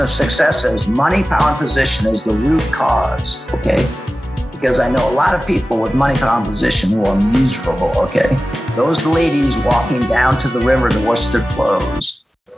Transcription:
Already playing: analog synth pad D3 B3 C#4 F#4 B4
0.06 analog synth bass A1, closed hi-hat
0.21 analog synth bass B1, synth arpeggio sound B3, snare, closed hi-hat
0.36 closed hi-hat
0.51 analog synth bass B1, synth arpeggio sound F#4, kick, closed hi-hat
0.66 analog synth bass B1, closed hi-hat
0.81 analog synth bass B1, synth arpeggio sound B3, kick, closed hi-hat
0.95 closed hi-hat
1.10 analog synth bass B1, synth arpeggio sound B4, closed hi-hat
1.25 analog synth bass B1, closed hi-hat
1.40 analog synth bass B1, synth arpeggio sound B3, snare, closed hi-hat
1.56 closed hi-hat
1.70 analog synth bass B1, synth arpeggio sound D4, closed hi-hat
1.85 analog synth bass B1, closed hi-hat
2.00 analog synth bass B1, synth arpeggio sound B3, analog synth pad A4, kick, closed hi-hat
2.14 closed hi-hat
2.29 analog synth bass B1, synth arpeggio sound D4, closed hi-hat
2.44 analog synth bass A1, closed hi-hat
2.59 analog synth bass B1, synth arpeggio sound B3, snare, closed hi-hat
2.74 closed hi-hat
2.89 analog synth bass B1, synth arpeggio sound F#4, closed hi-hat
3.03 analog synth bass B1, closed hi-hat
3.19 analog synth bass B1, synth arpeggio sound B3, kick, closed hi-hat
3.33 closed hi-hat
3.48 analog synth bass B1, synth arpeggio sound B4, closed hi-hat
3.63 analog synth bass B1, closed hi-hat
3.77 analog synth bass B1, synth arpeggio sound B3, snare, closed hi-hat
3.93 closed hi-hat
4.07 analog synth bass B1, synth arpeggio sound D4, kick, closed hi-hat
4.23 analog synth bass B1, closed hi-hat
4.37 analog synth bass E1, analog synth pad G3 B3 E4 B4, synth arpeggio sound B3, kick, closed hi-hat, riser
4.53 closed hi-hat
4.67 analog synth bass E1, synth arpeggio sound E4, closed hi-hat
4.82 analog synth bass D1, closed hi-hat
4.97 analog synth bass E1, synth arpeggio sound B3, snare, closed hi-hat
5.12 closed hi-hat
5.26 analog synth bass E1, synth arpeggio sound G4, kick, closed hi-hat
5.41 analog synth bass E1, closed hi-hat
5.56 analog synth bass E1, synth arpeggio sound B3, kick, closed hi-hat
5.72 closed hi-hat
5.85 analog synth bass E1, synth arpeggio sound B4, closed hi-hat
6.01 analog synth bass E1, closed hi-hat
6.15 analog synth bass E1, synth arpeggio sound B3, snare, closed hi-hat
6.30 closed hi-hat
6.45 analog synth bass E1, synth arpeggio sound E4, closed hi-hat
6.60 analog synth bass E1, closed hi-hat
6.75 analog synth bass F#1, analog synth pad C#3 F#3 A#3 F#4 A#4, synth arpeggio sound A#3, kick, closed hi-hat
6.89 closed hi-hat
7.04 analog synth bass F#1, synth arpeggio sound F#4, snare, closed hi-hat
7.19 analog synth bass E1, closed hi-hat
7.33 analog synth bass F#1, synth arpeggio sound A#3, snare, closed hi-hat
7.50 closed hi-hat
7.63 analog synth bass F#1, synth arpeggio sound A#4, kick, closed hi-hat
7.78 analog synth bass F#1, closed hi-hat
7.94 analog synth bass F#1, synth arpeggio sound A#3, kick, closed hi-hat
8.09 closed hi-hat
8.23 analog synth bass F#1, synth arpeggio sound C#5, closed hi-hat
8.38 analog synth bass F#1, closed hi-hat
8.53 snare
8.68 high tom
8.98 snare
9.12 analog synth bass B1, analog synth pad D3 F#3 B3 F#4 D5, synth arpeggio sound B3, electric grand piano F#4, string machine F#5, kick, closed hi-hat, crash
9.28 closed hi-hat
9.42 analog synth bass B1, synth arpeggio sound D4, closed hi-hat
9.57 analog synth bass A1, closed hi-hat
9.71 analog synth bass B1, synth arpeggio sound B3, snare, closed hi-hat
9.87 closed hi-hat
10.01 analog synth bass B1, electric grand piano F#4, synth arpeggio sound F#4, string machine F#5, kick, closed hi-hat
10.17 analog synth bass B1, closed hi-hat
10.31 analog synth bass B1, synth arpeggio sound B3, kick, closed hi-hat
10.47 closed hi-hat
10.61 analog synth bass B1, synth arpeggio sound B4, closed hi-hat
10.76 analog synth bass B1, closed hi-hat
10.90 analog synth bass B1, synth arpeggio sound B3, electric grand piano D4, string machine D5, snare, closed hi-hat
11.06 closed hi-hat
11.21 analog synth bass B1, synth arpeggio sound D4, closed hi-hat
11.36 analog synth bass B1, closed hi-hat
11.50 analog synth bass B1, synth arpeggio sound B3, analog synth pad E4, kick, closed hi-hat
11.66 closed hi-hat
11.80 analog synth bass B1, synth arpeggio sound D4, snare, closed hi-hat
11.95 analog synth bass A1, closed hi-hat

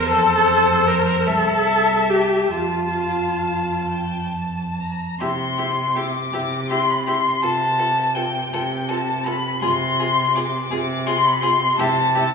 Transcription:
0.09 cello F2, viola A4, violin C5 A5
0.88 viola A#4, violin A#5
1.27 cello C2, viola A4, violin E5 A5
2.10 viola G4, violin G5
2.53 cello F2, viola F4, violin F5 A5
3.88 violin G5
4.35 violin A5
4.80 violin A#5
5.20 cello C3, viola E4, violin G4 C6
5.58 viola E4, violin G4
5.95 viola E4, violin G4 D6
6.33 cello C3, viola E4, violin G4
6.70 viola E4, violin G4 C6
6.90 violin B5
7.07 viola E4, violin G4 C6
7.43 cello C3, viola F4, violin A4 A5
7.79 viola F4, violin A4
8.15 viola F4, violin A4 G5
8.52 cello C3, viola F4, violin A4 G5
8.89 viola F4, violin A4 A5
9.25 viola F4, violin A4 B5
9.62 cello C3, viola F4, violin G#4 C6
9.99 viola F4, violin G#4
10.35 viola F4, violin G#4 D6
10.71 cello C3, viola F4, violin G#4
11.06 viola F4, violin G#4 C6
11.25 violin B5
11.42 viola F4, violin G#4 C6
11.78 cello C3, viola E4, violin G4 A5
12.15 viola E4, violin G4

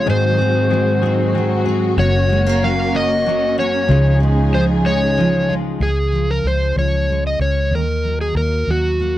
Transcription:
Already playing: steel-string acoustic guitar G#3 C4, string section G#3
0.06 fingered electric bass G#1, clean electric guitar G#2 D#3 F#3 G#3 C4 G#4, string section D#3 F#3 F#4
0.10 electric slide guitar C5
0.37 clean electric guitar F#3 G#3 C4 G#4
0.69 clean electric guitar F#3 G#3 C4 G#4
1.02 clean electric guitar G#2 D#3 F#3 G#3 C4 G#4
1.33 clean electric guitar F#3 G#3 C4 G#4
1.65 clean electric guitar F#3 G#3 C4 G#4
1.97 fingered electric bass F#1, clean electric guitar F#2 C#3 F#3 A#3 C#4 F#4, string section A#3 C#4, electric slide guitar C#5
2.29 clean electric guitar F#3 A#3 C#4 F#4, steel-string acoustic guitar G#3
2.46 steel-string acoustic guitar A#3
2.62 clean electric guitar F#3 A#3 C#4 F#4, electric slide guitar F5
2.94 clean electric guitar F#2 C#3 F#3 A#3 C#4 F#4, electric slide guitar D#5
3.26 clean electric guitar F#3 A#3 C#4 F#4
3.58 clean electric guitar F#3 A#3 C#4 F#4, electric slide guitar C#5
3.89 fingered electric bass C#2, clean electric guitar C#3 F3 G#3 D#4 F4, string section F3 G#3 D#4 G#4
4.21 clean electric guitar G#3 D#4 F4
4.53 clean electric guitar F3 G#3 D#4 F4, electric slide guitar C5
4.85 clean electric guitar C#3 F3 G#3 D#4 F4, electric slide guitar C#5
5.17 clean electric guitar F3 G#3 D#4 F4
5.49 clean electric guitar G#3 D#4 F4
5.80 fingered electric bass C#2, steel-string acoustic guitar C#3, electric slide guitar G#4
6.12 steel-string acoustic guitar F3
6.31 electric slide guitar A#4
6.44 fingered electric bass C#2, steel-string acoustic guitar G#3, electric slide guitar C5
6.76 fingered electric bass C#2, steel-string acoustic guitar F3, electric slide guitar C#5
7.09 steel-string acoustic guitar G#3
7.27 electric slide guitar D#5
7.39 fingered electric bass C#2, steel-string acoustic guitar C#4, electric slide guitar C#5
7.71 fingered electric bass D#2, steel-string acoustic guitar D#3, electric slide guitar A#4
8.05 steel-string acoustic guitar F#3
8.21 electric slide guitar G#4
8.35 fingered electric bass D#2, steel-string acoustic guitar A#3, electric slide guitar A#4
8.67 fingered electric bass D#2, steel-string acoustic guitar F#3, electric slide guitar F#4
9.00 steel-string acoustic guitar A#3

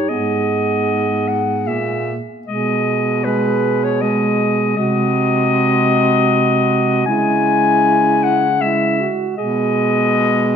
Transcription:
Already playing: clarinet D#4 C#5, alto saxophone G4
0.09 baritone saxophone G#2, clarinet B3 D#5, alto saxophone G#4
1.28 clarinet F#5
1.67 baritone saxophone A#2, clarinet A#3 E5
2.47 baritone saxophone B2, clarinet G#3 D#5, alto saxophone G#4
3.24 clarinet G#3 B4, alto saxophone G#4
3.84 clarinet C#5
4.02 clarinet G#3 D#5, alto saxophone G#4
4.76 baritone saxophone C3, clarinet G#3 D#5, alto saxophone F#4
7.06 baritone saxophone C#3, clarinet G#3 G#5, alto saxophone E4
8.23 clarinet F#5
8.60 clarinet G#3 E5, alto saxophone E4
9.00 alto saxophone F#4
9.37 baritone saxophone B2, clarinet G#3 D#5, alto saxophone G#4

